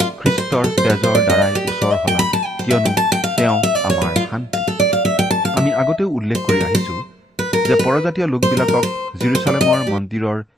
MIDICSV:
0, 0, Header, 1, 2, 480
1, 0, Start_track
1, 0, Key_signature, 0, "major"
1, 0, Tempo, 259628
1, 1657, Time_signature, 4, 2, 24, 8
1, 18453, End_track
2, 0, Start_track
2, 0, Title_t, "Steel-string acoustic guitar"
2, 0, Program_c, 0, 25
2, 2, Note_on_c, 0, 65, 108
2, 132, Note_off_c, 0, 65, 0
2, 478, Note_on_c, 0, 71, 103
2, 690, Note_off_c, 0, 71, 0
2, 699, Note_on_c, 0, 72, 95
2, 951, Note_off_c, 0, 72, 0
2, 962, Note_on_c, 0, 65, 54
2, 1172, Note_off_c, 0, 65, 0
2, 1182, Note_on_c, 0, 69, 93
2, 1426, Note_off_c, 0, 69, 0
2, 1434, Note_on_c, 0, 72, 104
2, 1647, Note_off_c, 0, 72, 0
2, 1657, Note_on_c, 0, 71, 85
2, 1905, Note_off_c, 0, 71, 0
2, 1912, Note_on_c, 0, 72, 93
2, 2122, Note_on_c, 0, 74, 93
2, 2126, Note_off_c, 0, 72, 0
2, 2382, Note_off_c, 0, 74, 0
2, 2394, Note_on_c, 0, 75, 113
2, 2619, Note_off_c, 0, 75, 0
2, 2619, Note_on_c, 0, 74, 83
2, 2870, Note_on_c, 0, 67, 86
2, 2871, Note_off_c, 0, 74, 0
2, 3085, Note_off_c, 0, 67, 0
2, 3095, Note_on_c, 0, 71, 99
2, 3349, Note_off_c, 0, 71, 0
2, 3357, Note_on_c, 0, 74, 90
2, 3568, Note_off_c, 0, 74, 0
2, 3568, Note_on_c, 0, 76, 81
2, 3825, Note_off_c, 0, 76, 0
2, 3835, Note_on_c, 0, 79, 104
2, 4042, Note_off_c, 0, 79, 0
2, 4049, Note_on_c, 0, 83, 117
2, 4304, Note_off_c, 0, 83, 0
2, 4311, Note_on_c, 0, 81, 102
2, 4528, Note_off_c, 0, 81, 0
2, 4528, Note_on_c, 0, 79, 94
2, 4785, Note_off_c, 0, 79, 0
2, 4792, Note_on_c, 0, 72, 57
2, 5002, Note_on_c, 0, 76, 99
2, 5006, Note_off_c, 0, 72, 0
2, 5262, Note_off_c, 0, 76, 0
2, 5276, Note_on_c, 0, 79, 99
2, 5484, Note_off_c, 0, 79, 0
2, 5492, Note_on_c, 0, 81, 105
2, 5747, Note_off_c, 0, 81, 0
2, 5766, Note_on_c, 0, 79, 124
2, 5973, Note_off_c, 0, 79, 0
2, 5983, Note_on_c, 0, 77, 103
2, 6233, Note_off_c, 0, 77, 0
2, 6242, Note_on_c, 0, 76, 104
2, 6465, Note_off_c, 0, 76, 0
2, 6465, Note_on_c, 0, 77, 106
2, 6710, Note_off_c, 0, 77, 0
2, 6718, Note_on_c, 0, 76, 106
2, 6933, Note_off_c, 0, 76, 0
2, 6933, Note_on_c, 0, 74, 91
2, 7188, Note_off_c, 0, 74, 0
2, 7203, Note_on_c, 0, 73, 96
2, 7412, Note_off_c, 0, 73, 0
2, 7424, Note_on_c, 0, 71, 87
2, 7674, Note_off_c, 0, 71, 0
2, 7687, Note_on_c, 0, 65, 106
2, 7815, Note_off_c, 0, 65, 0
2, 8380, Note_on_c, 0, 77, 82
2, 8631, Note_off_c, 0, 77, 0
2, 8643, Note_on_c, 0, 69, 75
2, 8852, Note_off_c, 0, 69, 0
2, 8866, Note_on_c, 0, 74, 92
2, 9103, Note_off_c, 0, 74, 0
2, 9111, Note_on_c, 0, 77, 98
2, 9326, Note_off_c, 0, 77, 0
2, 9335, Note_on_c, 0, 76, 84
2, 9583, Note_off_c, 0, 76, 0
2, 9590, Note_on_c, 0, 79, 109
2, 9802, Note_off_c, 0, 79, 0
2, 9809, Note_on_c, 0, 81, 121
2, 10066, Note_off_c, 0, 81, 0
2, 10075, Note_on_c, 0, 77, 104
2, 10288, Note_off_c, 0, 77, 0
2, 10296, Note_on_c, 0, 76, 88
2, 10986, Note_off_c, 0, 76, 0
2, 11737, Note_on_c, 0, 72, 88
2, 11991, Note_off_c, 0, 72, 0
2, 11993, Note_on_c, 0, 70, 90
2, 12190, Note_off_c, 0, 70, 0
2, 12212, Note_on_c, 0, 70, 77
2, 12465, Note_off_c, 0, 70, 0
2, 12472, Note_on_c, 0, 72, 118
2, 12922, Note_off_c, 0, 72, 0
2, 13659, Note_on_c, 0, 71, 85
2, 13912, Note_off_c, 0, 71, 0
2, 13923, Note_on_c, 0, 70, 93
2, 14120, Note_off_c, 0, 70, 0
2, 14143, Note_on_c, 0, 70, 83
2, 14394, Note_off_c, 0, 70, 0
2, 14408, Note_on_c, 0, 71, 93
2, 14851, Note_off_c, 0, 71, 0
2, 15578, Note_on_c, 0, 72, 102
2, 15831, Note_off_c, 0, 72, 0
2, 15842, Note_on_c, 0, 70, 90
2, 16032, Note_off_c, 0, 70, 0
2, 16054, Note_on_c, 0, 70, 84
2, 16310, Note_off_c, 0, 70, 0
2, 16323, Note_on_c, 0, 72, 97
2, 16767, Note_off_c, 0, 72, 0
2, 17019, Note_on_c, 0, 71, 76
2, 17271, Note_off_c, 0, 71, 0
2, 17283, Note_on_c, 0, 72, 100
2, 17493, Note_off_c, 0, 72, 0
2, 17504, Note_on_c, 0, 74, 93
2, 17754, Note_off_c, 0, 74, 0
2, 17762, Note_on_c, 0, 75, 102
2, 17983, Note_off_c, 0, 75, 0
2, 17983, Note_on_c, 0, 74, 78
2, 18233, Note_off_c, 0, 74, 0
2, 18243, Note_on_c, 0, 67, 51
2, 18452, Note_off_c, 0, 67, 0
2, 18453, End_track
0, 0, End_of_file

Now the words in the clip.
খ্ৰীষ্টৰ তেজৰ দ্বাৰাই ওচৰ হলা কিয়নো তেওঁ আমাৰ শান্তি। আমি আগতেও উল্লেখ কৰি আহিছো যে পৰজাতীয় লোকবিলাকক জিৰচালেমৰ মন্দিৰৰ